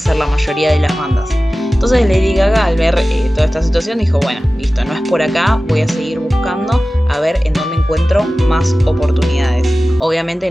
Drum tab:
CC |x---------------|----------------|----------------|
HH |x-xxx-x-x-xxxxo-|x-x-x-x-x-x-x-x-|x-xxx-x-x-xxxxo-|
SD |----o--o-o--o---|----o--o-o-oo---|----o--o-o--o---|
BD |o----o--o-o-----|o----o----o---o-|o----o--o-o-----|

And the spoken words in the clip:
ser la mayoría de las bandas. Entonces Lady Gaga al ver eh, toda esta situación dijo, bueno, listo, no es por acá, voy a seguir buscando a ver en dónde encuentro más oportunidades. Obviamente